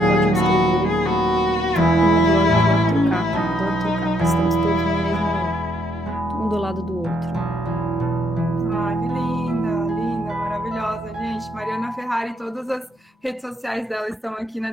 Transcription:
0.00 1.80 D#1 medium
0.00 1.80 D#2 medium
0.00 1.80 F#3 medium
0.00 0.35 B3 medium
0.00 0.33 G#4 medium
0.35 1.05 A3 soft
0.35 1.05 B3 medium
0.35 0.86 F#4 medium
0.87 1.07 G#4 medium
1.06 1.80 A3 soft
1.06 1.76 B3 soft
1.06 1.78 F#4 medium
1.75 2.55 E1 medium
1.75 2.55 E2 medium
1.75 2.55 G#3 soft
1.75 2.55 B3 soft
1.75 2.91 E4 medium
1.75 2.51 E4 soft
2.49 3.36 A1 medium
2.49 3.36 A2 soft
2.49 3.36 A3 soft
2.49 3.37 E4 soft
2.55 3.36 C#4 soft
2.94 3.14 C#4 medium
3.13 3.37 E4 medium
3.33 4.24 B1 medium
3.33 4.23 B2 soft
3.33 4.24 F#3 soft
3.33 5.11 B3 soft
3.33 4.22 D#4 medium
4.19 7.03 E1 soft
4.19 7.07 E2 soft
4.19 6.06 E4 medium
5.12 6.05 G#3 soft
5.12 6.05 B3 soft
6.06 8.70 G#3 soft
6.06 9.08 B3 soft
7.04 10.94 E1 soft
7.34 11.24 B1 soft
7.66 11.55 E2 soft
8.00 11.90 B2 soft
8.36 12.26 E3 soft
8.72 12.26 G#3 soft
9.09 12.64 B3 soft
9.47 13.02 E4 soft
9.89 13.43 G#4 soft
10.29 13.84 B4 soft
10.71 14.17 E5 soft
11.14 14.17 G#5 soft
11.59 14.17 B5 soft

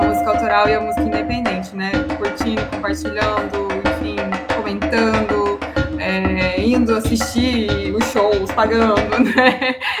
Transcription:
0.00 1.62 F5 loud
0.00 bombo rim soft
0.00 bombo low medium
0.00 cowbell medium
0.00 djembe tone medium
0.00 djembe bass medium
0.17 bombo rim soft
0.17 djembe slap medium
0.17 djembe tone medium
0.34 cowbell soft
0.34 djembe tone medium
0.50 bombo rim medium
0.65 bombo low medium
0.65 cowbell soft
0.65 djembe tone medium
0.81 djembe slap soft
0.97 djembe tone loud
0.97 djembe bass medium
1.12 cowbell soft
1.12 djembe slap soft
1.12 djembe tone medium
1.12 djembe tone loud
1.29 bombo rim soft
1.29 bombo low medium
1.45 bombo rim medium
1.45 cowbell soft
1.45 djembe slap medium
1.78 bombo rim soft
1.93 bombo low medium
1.93 cowbell medium
1.93 djembe tone loud
1.93 djembe bass medium
1.93 shekere medium
2.09 djembe slap medium
2.09 djembe tone medium
2.25 cowbell soft
2.25 djembe slap medium
2.40 bombo rim medium
2.40 djembe tone loud
2.57 bombo low medium
2.57 cowbell medium
2.57 djembe slap medium
2.57 shekere medium
2.72 djembe slap medium
2.72 shekere soft
2.88 djembe bass medium
3.04 cowbell soft
3.04 djembe slap soft
3.04 djembe tone medium
3.21 bombo low medium
3.21 djembe slap soft
3.21 djembe slap loud
3.21 shekere medium
3.37 bombo rim medium
3.37 cowbell soft
3.37 djembe slap medium
3.37 djembe tone medium
3.54 djembe slap medium
3.69 djembe slap soft
3.69 djembe slap medium
3.84 bombo low loud
3.84 cowbell medium
3.84 djembe slap loud
3.84 djembe bass medium
3.84 shekere medium
4.01 djembe slap medium
4.01 djembe tone medium
4.17 cowbell soft
4.17 djembe slap medium
4.32 bombo rim medium
4.32 djembe slap medium
4.49 cowbell medium
4.49 djembe slap loud
4.49 shekere medium
4.66 djembe slap medium
4.66 djembe tone medium
4.82 djembe slap medium
4.82 djembe bass medium
4.97 cowbell medium
4.97 djembe slap medium
4.97 djembe slap soft
4.97 djembe tone medium
5.13 bombo low medium
5.13 djembe slap loud
5.13 shekere medium
5.29 bombo rim medium
5.29 cowbell soft
5.29 djembe slap medium
5.29 djembe tone medium
5.46 djembe slap medium
5.61 djembe slap soft
5.61 djembe slap medium
5.76 bombo low loud
5.76 cowbell medium
5.76 djembe bass medium
5.76 shekere medium
5.93 djembe slap medium
5.93 djembe tone medium
6.09 cowbell soft
6.25 bombo rim medium
6.25 djembe bass medium
6.41 bombo low loud
6.41 cowbell medium
6.41 shekere medium
6.57 djembe slap medium
6.57 djembe bass medium
6.57 shekere soft
6.73 djembe tone medium
6.73 djembe bass medium
6.89 cowbell soft
6.89 djembe slap soft
6.89 djembe tone medium
7.05 bombo low loud
7.05 djembe slap soft
7.05 djembe bass medium
7.05 shekere medium
7.20 bombo rim medium
7.20 cowbell soft
7.20 djembe slap medium
7.38 djembe bass medium
7.53 djembe slap soft
7.53 djembe tone medium
7.69 bombo rim soft
7.69 bombo low loud
7.69 cowbell medium
7.69 djembe slap soft
7.69 djembe bass medium
7.69 shekere medium
7.84 djembe slap medium
7.84 djembe tone medium
7.84 shekere soft
8.01 cowbell soft
8.01 djembe slap loud
8.16 bombo rim medium
8.16 djembe slap medium
8.16 shekere soft
8.31 bombo rim soft
8.31 bombo low medium
8.31 cowbell soft
8.31 djembe slap soft
8.31 shekere medium
8.48 djembe slap medium
8.63 djembe slap soft
8.63 djembe tone medium
8.63 djembe bass medium
8.80 bombo rim soft
8.80 cowbell soft
8.80 djembe slap medium
8.80 djembe tone medium
8.96 bombo low loud
8.96 djembe slap loud
8.96 shekere medium
9.12 bombo rim medium
9.12 cowbell soft
9.12 djembe slap medium

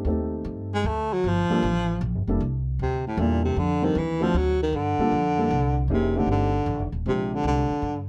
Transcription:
0.05 0.43 D#2 medium
0.05 0.85 A3 medium
0.05 0.85 C4 medium
0.05 0.85 D#4 medium
0.05 0.85 G4 medium
0.05 0.85 A4 medium
0.44 0.83 G2 medium
0.74 0.89 G#3 medium
0.84 1.22 D2 medium
0.84 1.15 A3 medium
1.13 1.29 F#3 medium
1.24 1.48 G1 medium
1.24 2.03 F3 medium
1.50 1.61 G3 medium
1.50 1.62 A#3 medium
1.50 1.62 D4 medium
1.50 1.62 F4 medium
1.50 1.62 A4 medium
1.50 muted upright bass stroke soft
1.63 2.00 A1 loud
2.01 2.15 A#1 loud
2.15 2.27 G1 medium
2.27 2.39 F1 medium
2.27 2.39 G3 medium
2.27 2.40 A#3 medium
2.27 2.39 D4 medium
2.27 2.40 E4 medium
2.27 2.40 A4 medium
2.40 2.78 C2 medium
2.79 3.17 D2 medium
2.79 3.05 C3 medium
3.07 3.22 A2 medium
3.17 3.55 E2 loud
3.17 3.44 A#2 medium
3.17 3.56 G3 medium
3.17 3.56 A#3 medium
3.17 3.57 D4 medium
3.17 3.57 E4 medium
3.17 3.57 A4 medium
3.45 3.60 C3 medium
3.56 3.94 F2 medium
3.56 3.86 D3 loud
3.82 3.99 D#3 medium
3.82 3.94 G3 medium
3.82 3.94 C4 medium
3.82 3.94 D4 medium
3.82 3.95 D#4 medium
3.82 3.95 A4 medium
3.95 4.33 D#2 medium
3.95 4.25 E3 medium
4.21 4.39 F3 medium
4.21 4.33 A3 medium
4.21 4.33 C4 medium
4.21 4.33 D4 medium
4.21 4.33 F#4 medium
4.21 4.33 A4 medium
4.34 4.72 D2 medium
4.34 4.62 F#3 medium
4.63 4.78 D#3 medium
4.73 4.97 G2 medium
4.73 5.84 D3 medium
4.98 5.11 G3 medium
4.98 5.11 A#3 medium
4.98 5.11 D4 medium
4.98 5.11 F4 medium
4.98 5.11 A4 medium
4.98 muted upright bass stroke soft
5.12 5.49 F2 medium
5.38 5.50 G3 medium
5.38 5.50 A#3 medium
5.38 5.50 D4 medium
5.38 5.50 E4 medium
5.38 5.50 A4 medium
5.51 5.87 C2 loud
5.88 6.26 F1 medium
5.88 6.13 A#3 medium
5.88 6.13 C#4 medium
5.88 6.13 D#4 medium
5.88 6.13 E4 medium
5.88 6.14 G#4 medium
5.93 6.20 C3 medium
6.16 6.30 D3 medium
6.16 6.49 A3 medium
6.16 6.49 C4 medium
6.16 6.50 D4 medium
6.16 6.49 D#4 medium
6.16 6.50 G4 medium
6.26 6.65 G1 medium
6.31 6.90 D3 medium
6.66 6.79 A1 medium
6.79 6.92 F1 medium
6.92 7.05 D#1 medium
7.06 7.43 A#1 medium
7.06 7.36 C3 medium
7.06 7.66 G#3 medium
7.06 7.66 C4 medium
7.06 7.66 D4 medium
7.06 7.66 F4 medium
7.06 7.66 G4 medium
7.34 7.46 D3 medium
7.43 7.68 C2 medium
7.47 8.07 D3 medium
7.70 muted upright bass stroke soft
7.82 8.08 G2 medium

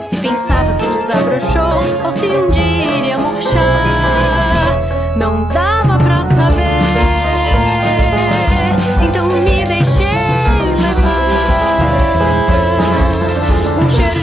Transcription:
0.25 0.48 A#3 medium
0.25 0.48 A#4 medium
0.25 0.49 C5 medium
0.54 0.77 D#3 medium
0.54 0.78 D#4 medium
0.54 0.78 D#5 medium
0.83 1.06 A#3 medium
0.83 1.06 A#4 medium
0.83 1.07 C5 medium
1.12 1.24 C#3 medium
1.12 1.24 C#4 medium
1.12 1.24 C#5 medium
1.27 1.38 C#3 medium
1.27 1.39 C#4 medium
1.27 1.39 C#5 medium
1.42 1.65 F3 medium
1.42 1.65 F4 medium
1.42 1.66 G#4 medium
1.70 1.94 C#3 medium
1.70 1.94 C#4 medium
1.70 1.95 C#5 medium
1.99 2.23 C#3 medium
1.99 2.23 C#4 medium
1.99 2.23 C#5 medium
2.29 2.53 C#3 medium
2.29 2.53 C#4 medium
2.29 2.53 C#5 medium
2.58 2.81 F3 medium
2.58 2.82 F4 medium
2.58 2.82 G#4 medium
2.88 3.11 C#3 medium
2.88 3.11 C#4 medium
2.88 3.12 C#5 medium
3.17 3.40 F3 medium
3.17 3.40 F4 medium
3.17 3.40 G#4 medium
3.45 3.57 C3 medium
3.45 3.57 C4 medium
3.45 3.57 C5 medium
3.60 3.72 C3 medium
3.60 3.72 C4 medium
3.60 3.72 C5 medium
3.74 3.98 D#3 medium
3.74 3.98 D#4 medium
3.74 3.98 F4 medium
4.03 4.27 C3 medium
4.03 4.27 C4 medium
4.03 4.27 C5 medium
4.32 4.56 C3 medium
4.32 4.56 C4 medium
4.32 4.57 C5 medium
4.62 4.74 C#3 medium
4.62 4.74 C#4 medium
4.62 4.74 C#5 medium
4.90 5.15 C#4 medium
4.90 5.15 C#5 medium
5.20 5.44 G#3 medium
5.20 5.44 G#4 medium
5.50 5.74 C#4 medium
5.50 5.74 C#5 medium
5.79 5.91 G#3 medium
5.79 5.91 G#4 medium
5.93 6.17 D3 medium
5.93 6.18 D4 medium
6.23 6.34 F#3 medium
6.23 6.35 F#4 medium
6.36 6.49 D3 medium
6.36 6.49 D4 medium
6.51 6.63 G#3 medium
6.51 6.63 G#4 medium
6.65 6.90 D3 medium
6.65 6.90 D4 medium
6.95 7.19 A#3 medium
6.95 7.19 A#4 medium
7.24 7.48 D#4 medium
7.24 7.48 D#5 medium
7.54 7.78 A#3 medium
7.54 7.78 A#4 medium
7.83 8.07 D#4 medium
7.83 8.07 D#5 medium
8.12 8.24 G#3 medium
8.12 8.24 G#4 medium
8.27 8.51 D#3 medium
8.27 8.51 D#4 medium
8.57 8.68 F#3 medium
8.57 8.68 F#4 medium
8.71 8.82 F3 medium
8.71 8.82 F4 medium
8.85 8.97 B3 medium
8.85 8.97 B4 medium
9.00 9.23 F3 medium
9.00 9.24 F4 medium
9.29 9.53 C#4 medium
9.29 9.53 C#5 medium
9.58 9.82 F4 medium
9.58 9.82 F5 medium
9.87 10.11 C#4 medium
9.87 10.11 C#5 medium
10.16 10.40 F4 medium
10.16 10.40 F5 medium
10.45 10.57 A#3 medium
10.45 10.57 A#4 medium
10.59 10.83 D#3 medium
10.59 10.84 D#4 medium
10.88 11.01 F#3 medium
10.88 11.01 F#4 medium
11.03 11.15 F3 medium
11.03 11.15 F4 medium
11.17 11.29 C4 medium
11.17 11.30 C5 medium
11.32 11.56 F3 medium
11.32 11.56 F4 medium
11.61 11.85 G#3 medium
11.61 11.85 G#4 medium
11.91 12.15 C#4 medium
11.91 12.15 C#5 medium
12.20 12.44 G#3 medium
12.20 12.44 G#4 medium
12.49 12.73 C#4 medium
12.49 12.73 C#5 medium
12.78 12.90 G#3 medium
12.78 12.90 G#4 medium
12.92 13.16 C#3 medium
12.92 13.16 C#4 medium
13.21 13.33 F3 medium
13.21 13.33 F4 medium
13.36 13.48 D3 medium
13.36 13.48 D4 medium
13.50 13.62 G#3 medium
13.50 13.63 G#4 medium
13.64 13.88 D3 medium
13.64 13.88 D4 medium
13.93 14.05 A#3 medium
13.93 14.06 A#4 medium

